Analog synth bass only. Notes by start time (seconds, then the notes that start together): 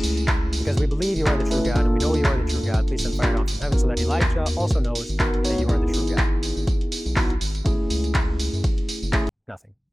0.04 C#2
0.66 F#2
1.16 F#1
1.65 G1
2.00 D2
2.63 G2
2.99 D1
3.12 G1
3.37 G1
3.62 F1
3.72 G#1
3.97 D#2
4.60 G#2
5.09 G#1
5.58 C#2
5.94 G#1
6.57 G#1
7.06 B1
7.41 G#1
7.66 F#1
7.90 C#2
8.53 F#2
9.03 F#1